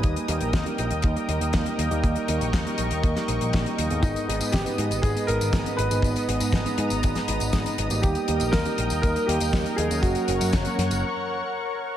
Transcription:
Already playing: G3 A#3 D#4 G4 D#5 D#6
0.03 D#2 A#4 G5, kick, closed hi-hat
0.16 closed hi-hat
0.28 D#2 G3 A#3 D#4 G4, closed hi-hat
0.41 A#1, closed hi-hat
0.53 D#2, kick, snare, closed hi-hat
0.66 G3 A#3 D#4 G4, closed hi-hat
0.78 A#1, closed hi-hat
0.91 D#2, closed hi-hat
1.02 D#2, kick, closed hi-hat
1.16 G3 A#3 D#4 G4, closed hi-hat
1.28 D#2, closed hi-hat
1.41 D#2, closed hi-hat
1.53 D#2 G3 A#3 D#4 G4, kick, snare, closed hi-hat
1.66 closed hi-hat
1.78 D#2, closed hi-hat
1.91 D#2 G3 A#3 D#4 G4, closed hi-hat
2.03 D#2 C#6, kick, closed hi-hat
2.16 closed hi-hat
2.28 D#2 G3 A#3 D#4 G4, closed hi-hat
2.41 A#1, closed hi-hat
2.53 D#2, kick, snare, closed hi-hat
2.66 G3 A#3 D#4 G4, closed hi-hat
2.78 A#1, closed hi-hat
2.91 D#2, closed hi-hat
3.03 D#2, kick, closed hi-hat
3.16 G3 A#3 D#4 G4, snare, closed hi-hat
3.28 A#1, closed hi-hat
3.41 A#1, closed hi-hat
3.53 A#1 G3 A#3 D#4 G4, kick, snare, closed hi-hat
3.66 closed hi-hat
3.78 D#2, closed hi-hat
3.90 D#2 G#2 G#3 B3 D#4 G#4, closed hi-hat
4.02 G#1 B3 D#4 D#6, kick, closed hi-hat, tambourine
4.16 closed hi-hat, tambourine
4.28 G#1 G#2 G#3 B3 D#4 G#4, closed hi-hat
4.41 G#2, closed hi-hat, tambourine
4.52 G#1 G4, kick, snare, closed hi-hat, tambourine
4.66 G#2 G#3 B3 D#4 B4, closed hi-hat, tambourine
4.78 G#2, closed hi-hat
4.91 G#1, closed hi-hat, tambourine
5.02 G#1 G#4, kick, closed hi-hat, tambourine
5.16 G#2 G#3 B3 D#4 G#4, closed hi-hat, tambourine
5.27 G#1 A#4, closed hi-hat
5.41 G#1, closed hi-hat, tambourine
5.53 G#1 G#2 G#3 B3 D#4 G#4, kick, snare, closed hi-hat, tambourine
5.66 closed hi-hat, tambourine
5.77 G#1 B4, closed hi-hat
5.91 G#1 G#2 G#3 B3 D#4 G#4, closed hi-hat, tambourine
6.02 G#1 A#5, kick, closed hi-hat, tambourine
6.16 closed hi-hat, tambourine
6.28 G#1 G#2 G#3 B3 D#4 G#4, closed hi-hat
6.40 G#2, closed hi-hat, tambourine
6.53 G#1, kick, snare, closed hi-hat, tambourine
6.66 G#2 G#3 B3 D#4 G#4, closed hi-hat, tambourine
6.78 G#2, closed hi-hat
6.90 G#1, closed hi-hat, tambourine
7.03 G#1, kick, closed hi-hat, tambourine
7.15 G#2 G#3 B3 D#4 G#4, snare, closed hi-hat, tambourine
7.28 G#1, closed hi-hat
7.40 G#1, closed hi-hat, tambourine
7.53 G#1 G#2 G#3 B3 D#4 G#4, kick, snare, closed hi-hat, tambourine
7.66 closed hi-hat, tambourine
7.78 G#1, closed hi-hat
7.90 G#1 G3 A#3 D#4 G4, closed hi-hat, tambourine
8.02 D#2 G4 A#4 D#5 G5, kick, closed hi-hat, tambourine
8.15 closed hi-hat, tambourine
8.28 D#2 G3 A#3 D#4 G4, closed hi-hat
8.40 A#1, closed hi-hat, tambourine
8.52 D#2 A#4, kick, snare, closed hi-hat, tambourine
8.65 G3 A#3 D#4 G4, closed hi-hat, tambourine
8.78 A#1, closed hi-hat
8.90 D#2, closed hi-hat, tambourine
9.02 D#2 A#4, kick, closed hi-hat, tambourine
9.16 G3 A#3 D#4 G4, closed hi-hat, tambourine
9.26 D#2 G4, closed hi-hat
9.40 D#2, closed hi-hat, tambourine
9.53 D#2 G3 A#3 D#4 G4, kick, snare, closed hi-hat, tambourine
9.66 closed hi-hat, tambourine
9.76 D#2 G#4, closed hi-hat
9.91 D#2 F#3 A#3 C#4 F#4, closed hi-hat, tambourine
10.02 F#1 F#4 C#5 F#5 C#6, kick, closed hi-hat, tambourine
10.15 closed hi-hat, tambourine
10.28 F#1 F#3 A#3 C#4 F#4, closed hi-hat
10.41 F#2, closed hi-hat, tambourine
10.53 F#1, kick, snare, closed hi-hat, tambourine
10.65 F#3 A#3 C#4 F#4, closed hi-hat, tambourine
10.78 F#2, snare, closed hi-hat
10.91 F#1, closed hi-hat, tambourine

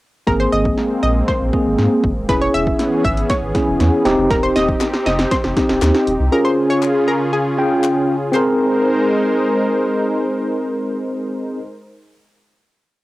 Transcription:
0.27 G#1 G#3 A#3 C4 G#4 A#4, kick, snare
0.40 C5
0.52 G#1 D#5
0.65 kick
0.78 snare
1.03 A#1 D#5
1.28 C5, kick, snare
1.41 A#1
1.53 A#3 C4 G#4, kick
1.66 G#1
1.78 G#2, snare
2.04 G#1, kick
2.16 C#1
2.29 E1 E3 B3 C#4 E4 G#4 B4, kick, snare, closed hi-hat
2.42 C#5
2.54 E1 E5, closed hi-hat
2.67 kick
2.79 snare, closed hi-hat
3.04 G#1 E5, kick, closed hi-hat
3.17 closed hi-hat
3.30 C#5, kick, snare, closed hi-hat
3.42 G#1
3.55 C#4 E4 G#4, kick, snare, closed hi-hat
3.67 E1
3.80 E2, snare, closed hi-hat
4.05 D#1 C4 D#4 G4, snare, closed hi-hat
4.18 F1
4.30 D#1 A#4, kick, snare, closed hi-hat
4.43 C5
4.56 D#1 D#5, snare, closed hi-hat
4.69 kick
4.81 snare, clap, closed hi-hat
4.94 snare
5.06 F1 D#5, snare, closed hi-hat
5.19 snare, closed hi-hat
5.31 C5, kick, snare, closed hi-hat
5.44 F1, snare
5.56 C4 D#4 G4, kick, snare, closed hi-hat
5.69 D#1, snare
5.82 D#2, snare, clap, closed hi-hat
5.94 snare
6.07 D#1, closed hi-hat
6.20 C2
6.32 C#3 C#4 F4 G#4 A#4
6.45 C5
6.70 C#5
6.82 clap
7.08 A#4
7.33 G#4
7.58 C#4 F4 G5
7.84 clap
8.32 G#3 C4 D#4 G#4 A#4 C5, clap
8.36 A#4

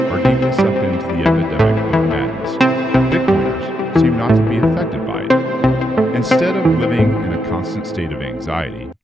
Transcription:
Already playing: C4
0.25 C3
0.58 G3
1.26 E3
1.60 A2
1.93 E3
2.61 C4
2.94 C3
3.28 G3
3.95 E3
4.29 A2
4.63 E3
5.30 C4
5.64 C3
5.98 A3
6.31 C4
6.65 E3
6.99 A2

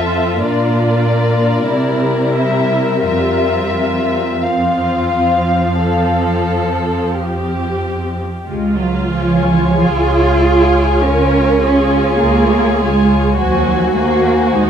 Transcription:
Already playing: F2 C4 F4 A4 E5
0.42 A#2 A#3 D4 A#4 D5
1.70 C3 G3 C4 E4
2.36 E5
3.04 F2 F4 E5
4.42 F3 F4 F5
5.81 A4
7.16 G4
8.47 C#2 G#3 F4
8.79 F#3
9.13 F3 F4 C#5 G#5
9.80 C#2 F4 G#4
10.44 F4 C#5 G#5
11.03 C#2 C#4 A#4
11.62 F4 G#4 C#5 G#5
12.21 C#2 A#3
12.80 G#3 F4 C#5 G#5
13.37 D#2 F#3 F#4 C5 G#5
13.96 A#3 F#4 C5 G#5
14.53 D#2 G#3 D#4

